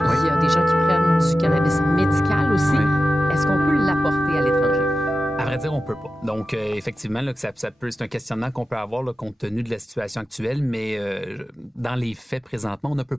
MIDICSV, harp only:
0, 0, Header, 1, 2, 480
1, 0, Start_track
1, 0, Key_signature, 1, "major"
1, 0, Tempo, 1442308
1, 480, Time_signature, 4, 2, 24, 8
1, 3379, End_track
2, 0, Start_track
2, 0, Title_t, "Harp"
2, 0, Program_c, 0, 46
2, 0, Note_on_c, 0, 40, 33
2, 0, Note_on_c, 0, 52, 31
2, 0, Note_on_c, 0, 61, 33
2, 0, Note_on_c, 0, 64, 32
2, 0, Note_on_c, 0, 67, 36
2, 115, Note_off_c, 0, 52, 0
2, 119, Note_on_c, 0, 52, 31
2, 239, Note_off_c, 0, 61, 0
2, 243, Note_on_c, 0, 61, 33
2, 357, Note_off_c, 0, 52, 0
2, 361, Note_on_c, 0, 52, 29
2, 479, Note_on_c, 0, 31, 41
2, 497, Note_off_c, 0, 40, 0
2, 500, Note_off_c, 0, 52, 0
2, 501, Note_off_c, 0, 61, 0
2, 566, Note_on_c, 0, 38, 37
2, 662, Note_on_c, 0, 43, 40
2, 763, Note_on_c, 0, 50, 36
2, 867, Note_on_c, 0, 55, 35
2, 972, Note_on_c, 0, 59, 31
2, 1087, Note_on_c, 0, 62, 38
2, 1181, Note_off_c, 0, 67, 0
2, 1193, Note_off_c, 0, 64, 0
2, 1197, Note_on_c, 0, 64, 36
2, 1317, Note_on_c, 0, 67, 35
2, 1438, Note_on_c, 0, 71, 34
2, 1560, Note_on_c, 0, 74, 30
2, 1687, Note_on_c, 0, 76, 31
2, 1820, Note_on_c, 0, 79, 31
2, 1838, Note_off_c, 0, 31, 0
2, 1926, Note_off_c, 0, 38, 0
2, 1954, Note_on_c, 0, 83, 29
2, 2021, Note_off_c, 0, 43, 0
2, 2091, Note_on_c, 0, 86, 29
2, 2122, Note_off_c, 0, 50, 0
2, 2226, Note_off_c, 0, 55, 0
2, 2332, Note_off_c, 0, 59, 0
2, 2446, Note_off_c, 0, 62, 0
2, 2556, Note_off_c, 0, 64, 0
2, 2676, Note_off_c, 0, 67, 0
2, 2797, Note_off_c, 0, 71, 0
2, 2890, Note_off_c, 0, 74, 0
2, 2890, Note_off_c, 0, 76, 0
2, 2890, Note_off_c, 0, 83, 0
2, 2890, Note_off_c, 0, 86, 0
2, 2891, Note_off_c, 0, 79, 0
2, 3379, End_track
0, 0, End_of_file